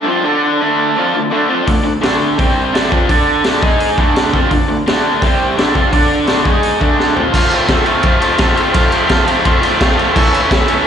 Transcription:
Already playing: transistor combo organ A4 D5 F#5
0.06 overdriven electric guitar F3 C4 F4
0.23 overdriven electric guitar D4 A4 D5, transistor combo organ A4 D5 F#5
0.57 overdriven electric guitar D3, transistor combo organ A4 D5 F#5
0.62 overdriven electric guitar A3 D4
0.95 overdriven electric guitar F3 C4 F4, transistor combo organ A4 D5 A5
1.14 overdriven electric guitar D3 A3
1.30 overdriven electric guitar D3 A3 D4, transistor combo organ A4 D5 F#5
1.49 overdriven electric guitar F3 C4 F4
1.66 overdriven electric guitar D3 A3, transistor combo organ A4 D5 F#5, kick, open hi-hat
1.83 overdriven electric guitar D3 A3
2.01 overdriven electric guitar D3 A3 D4, transistor combo organ A4 D5 F#5, snare, open hi-hat
2.36 overdriven electric guitar C3 G3 C4, transistor combo organ G4 C5 G5, kick, open hi-hat
2.73 overdriven electric guitar D3 A3 D4, transistor combo organ A4 D5 F#5, snare, open hi-hat
2.91 overdriven electric guitar F3 C4 F4, kick
3.08 overdriven electric guitar D4 A4 D5, transistor combo organ A4 D5 F#5, kick, open hi-hat
3.43 overdriven electric guitar D3 A3 D4, transistor combo organ A4 D5 A5, snare, open hi-hat
3.60 overdriven electric guitar G#3 D#4, transistor combo organ G#4 D#5 G#5, kick
3.64 overdriven electric guitar G#4
3.80 open hi-hat
3.95 overdriven electric guitar D3, transistor combo organ A4 D5 F#5, kick
3.99 overdriven electric guitar A3 D4
4.16 snare, open hi-hat
4.32 overdriven electric guitar F3 C4 F4, kick
4.51 overdriven electric guitar D3 A3, transistor combo organ A4 D5 F#5, kick, open hi-hat
4.68 overdriven electric guitar D3 A3
4.87 overdriven electric guitar D3 A3 D4, transistor combo organ A4 D5 F#5, snare, open hi-hat
5.19 overdriven electric guitar C3 G3, transistor combo organ G4 C5 G5, kick, open hi-hat
5.24 overdriven electric guitar C4
5.55 overdriven electric guitar D3, transistor combo organ A4 D5 F#5, snare, open hi-hat
5.59 overdriven electric guitar A3 D4
5.74 overdriven electric guitar F3 C4 F4, kick
5.92 overdriven electric guitar D4 A4 D5, transistor combo organ A4 D5 F#5, kick, open hi-hat
6.27 overdriven electric guitar D3 A3 D4, transistor combo organ A4 D5 F#5, snare, open hi-hat
6.43 overdriven electric guitar G#3 D#4, transistor combo organ G#4 D#5 G#5, kick
6.47 overdriven electric guitar G#4
6.63 open hi-hat
6.76 transistor combo organ A4 D5 F#5
6.81 overdriven electric guitar D3 A3 D4, kick
7.00 snare
7.15 overdriven electric guitar F3 C4 F4, floor tom
7.32 overdriven electric guitar F3 A3 C4 F4, transistor combo organ A4 C5 F5, kick, crash
7.51 overdriven electric guitar F3 A3 C4 F4, ride
7.67 overdriven electric guitar F3 A3 C4 F4, transistor combo organ A4 C5 E5, kick, snare, ride
7.85 overdriven electric guitar F3 A3 C4 F4, ride
8.02 overdriven electric guitar F3 A3, transistor combo organ A4 C5 F5, kick, ride
8.06 overdriven electric guitar C4 F4
8.21 overdriven electric guitar F3 A3 C4 F4, transistor combo organ A4 C5 G5, ride
8.38 overdriven electric guitar F3 A3 C4 F4, transistor combo organ A4 C5 E5, kick, snare, ride
8.55 overdriven electric guitar F3 A3 C4 F4, ride
8.72 overdriven electric guitar F3 A3 C4 F4, transistor combo organ A4 C5 F5, kick, ride
8.91 overdriven electric guitar F3 A3 C4 F4, ride
9.08 overdriven electric guitar F3 A3 C4 F4, transistor combo organ A4 C5 F5, kick, snare, ride
9.25 overdriven electric guitar F3 A3 C4 F4, ride
9.44 overdriven electric guitar F3 A3 C4 F4, transistor combo organ A4 C5 E5, kick, ride
9.61 overdriven electric guitar F3 A3 C4 F4, transistor combo organ A4 C5 F5, ride
9.79 overdriven electric guitar F3 A3 C4 F4, transistor combo organ A4 C5 F5, kick, snare, ride
9.97 overdriven electric guitar F3 A3 C4 F4, ride
10.14 overdriven electric guitar A2 E3 A3 C#4 E4, transistor combo organ A4 C#5 E5, kick, crash
10.32 overdriven electric guitar A2 E3 A3 C#4, ride
10.36 overdriven electric guitar E4
10.49 overdriven electric guitar A2 E3 A3 C#4 E4, transistor combo organ A4 C#5 E5, kick, snare, ride
10.67 overdriven electric guitar A2 E3 A3 C#4 E4, ride

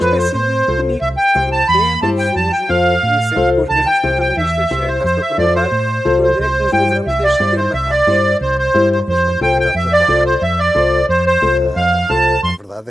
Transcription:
0.00 fingered electric bass F2, nylon-string guitar F4 A4 C5, accordion B4
0.18 accordion C5
0.33 fingered electric bass A2, accordion C5
0.68 fingered electric bass C2, nylon-string guitar F4 A4 C5
1.01 fingered electric bass C2, accordion E5
1.17 accordion G5
1.35 fingered electric bass C2, nylon-string guitar E4 G4 C5
1.52 accordion A5
1.68 fingered electric bass E2, accordion B5
2.02 fingered electric bass G2, nylon-string guitar E4 G4 C5, accordion A5
2.19 accordion G5
2.36 fingered electric bass F2, accordion A5
2.53 accordion G5
2.69 fingered electric bass F2, nylon-string guitar F4 A4 C5, accordion F5
3.03 fingered electric bass A2
3.36 fingered electric bass C2, nylon-string guitar F4 A4 C5
3.69 fingered electric bass C2, accordion A5
3.86 accordion G5
4.03 fingered electric bass C2, nylon-string guitar E4 G4 C5
4.21 accordion G5
4.37 fingered electric bass E2, accordion E5
4.71 fingered electric bass C2, nylon-string guitar E4 G4 C5
4.88 accordion C5
5.04 fingered electric bass F2, accordion C5
5.22 accordion E5
5.38 fingered electric bass F2, nylon-string guitar F4 A4 C5, accordion D5
5.55 accordion C5
5.72 fingered electric bass A2
6.05 fingered electric bass C2, nylon-string guitar F4 A4 C5
6.23 accordion C5
6.39 fingered electric bass C2, accordion C5
6.72 fingered electric bass G2, nylon-string guitar E4 G4 C5, accordion G5
6.90 accordion G5
7.06 fingered electric bass C2, accordion E5
7.24 accordion D5
7.39 fingered electric bass G2, nylon-string guitar E4 G4 C5
7.57 accordion C5
7.74 fingered electric bass C2, accordion E5
7.90 accordion D5
8.07 fingered electric bass G2, nylon-string guitar E4 G4 C5
8.41 fingered electric bass C2, accordion C5
8.58 accordion C5
8.74 fingered electric bass G2, nylon-string guitar E4 G4 C5
8.93 accordion C5
9.08 fingered electric bass F2, accordion C5
9.41 fingered electric bass C2, nylon-string guitar F4 A4 C5, accordion G5
9.60 accordion G5
9.75 fingered electric bass F2, accordion E5
9.93 accordion D5
10.08 fingered electric bass C2, nylon-string guitar F4 A4 C5
10.26 accordion C5
10.42 fingered electric bass F2, accordion E5
10.59 accordion D5
10.75 fingered electric bass C2, nylon-string guitar F4 A4 C5
11.09 fingered electric bass F2, accordion C5
11.26 accordion C5
11.42 fingered electric bass C2, nylon-string guitar F4 A4 C5
11.76 fingered electric bass F2, accordion F5
12.09 fingered electric bass C2, nylon-string guitar F4 A4 C5, accordion A5
12.43 fingered electric bass F2, accordion C6

